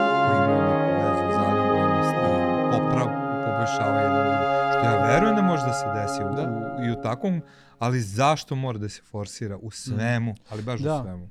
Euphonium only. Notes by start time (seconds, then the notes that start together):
0.10 C#3
0.48 D#3
0.88 F3
1.29 G#3
1.71 D#3
2.14 F3
2.59 D#3
3.05 C#3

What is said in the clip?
koji imaju neku vezu zaljubljenosti Mm. Da, i u- poprav, poboljšavaju jedan drugo. Što ja verujem da može da se desi u, Da. u, i u takvom, ali zašto mora da se forsira u svemu, ali baš u da, svemu.